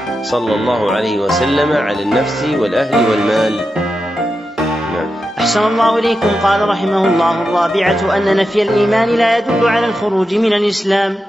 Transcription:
0.06 G3 C4 E4 G5
0.29 A5
0.47 G1 G2
0.88 G3 C4 E4 A#5
1.29 F2 F3 F5 A5 C6
1.71 F3 A3 D#4
1.95 A5
2.11 C2 C3 A4 C5 F5
2.52 F3 A3 D#4 D#5
2.76 D#5
2.93 A#1 A#2 A#4 D5 F5
3.18 D5
3.36 F3 A#3 D4 D5
3.58 D#5
3.76 F2 F3
4.17 F3 A#3 D4 F5
4.58 D#2 D#3 D#5 A5
4.99 G3 A#3 D#4
5.23 G5
5.39 A#1 A#2 F5
5.82 G3 A#3 D#4 D#5
6.05 G5
6.22 F2 F3 F4 A#4 D5
6.62 F3 A#3 D4
6.87 D#5
7.04 A#1 A#2 A#4 D5 F5
7.45 F3 A#3 D4 D5
7.69 D#5
7.86 F2 F3 A4 C5 F5
8.27 F3 A3 D#4 D#5
8.68 C2 C3 F4 A4 C5
9.09 F3 A3 D#4
9.49 A#2 F3 D4 F4 A#4 D5

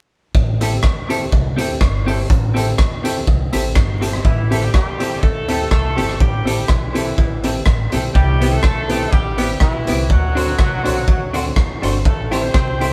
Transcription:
0.35 A1, kick
0.60 C4 E4 G4 A4, closed hi-hat, tambourine
0.83 E2, muted clean electric guitar stroke, kick, cross-stick
1.09 C4 E4 G4 A4, closed hi-hat, tambourine
1.32 C2 G4 A4, kick
1.57 D2 C4 E4 G4 A4, closed hi-hat, tambourine
1.81 G1, kick, cross-stick
2.06 C4 E4 G4 A4, open hi-hat, tambourine
2.30 A1, kick, hi-hat pedal
2.54 C4 E4 G4 A4, closed hi-hat, tambourine
2.78 E2, kick, cross-stick
3.04 C4 E4 G4 A4, closed hi-hat, tambourine
3.27 C2 G4 A4, kick
3.52 A1 C4 E4 G4 A4, closed hi-hat, tambourine
3.75 G1, kick, cross-stick
4.00 C4 E4 G4 A4, closed hi-hat, tambourine
4.13 cross-stick
4.25 A1 E3 E4, kick
4.50 C4 E4 G4 A4, closed hi-hat
4.62 G3 G4
4.73 E2 G3 G4, muted clean electric guitar stroke, kick, cross-stick
4.99 C4 E4 G4 A4, closed hi-hat
5.21 D2 A3 G4 A4, kick
5.48 C4 E4 G4 A4, closed hi-hat
5.71 C2 A3 A4, kick, cross-stick
5.96 G1 C4 E4 G4 A4, closed hi-hat
6.09 cross-stick
6.20 A1 G3 G4, kick
6.45 C4 E4 G4 A4, closed hi-hat
6.68 B1 E3 E4, kick, cross-stick
6.93 C4 E4 G4 A4, closed hi-hat
7.18 A1 G4 A4, kick
7.43 C4 E4 G4 A4, closed hi-hat
7.66 A1, kick, cross-stick
7.92 B1 C4 E4 G4 A4, closed hi-hat
8.14 C2 G3 G4, kick
8.40 B3 C4 E4 G4 B4, closed hi-hat
8.51 A3 A4
8.63 B1, muted clean electric guitar stroke, kick, cross-stick
8.88 B3 C4 E4 G4 B4, closed hi-hat
9.11 A1 G3 G4 B4, kick
9.37 B3 C4 E4 G4 B4, closed hi-hat
9.60 B1 E3 E4, kick, cross-stick
9.87 C2 B3 C4 E4 G4 B4, closed hi-hat
10.10 D2 F#3 F#4, kick
10.35 C4 D4 F#4 A4 C5, closed hi-hat
10.59 C2, kick, cross-stick
10.84 B1 C4 D4 F#4 A4 C5, closed hi-hat
11.07 D2 F#4 A4, kick
11.33 C4 D4 F#4 A4 C5, closed hi-hat
11.56 E2, kick, cross-stick
11.82 G1 C4 D4 F#4 A4 C5, closed hi-hat
12.04 A1 A3 A4, kick
12.31 C4 E4 G4 A4 C5, cross-stick, closed hi-hat
12.42 C4 C5
12.52 C2 C4 C5, muted clean electric guitar stroke, kick, cross-stick
12.79 C4 E4 G4 A4 C5, closed hi-hat

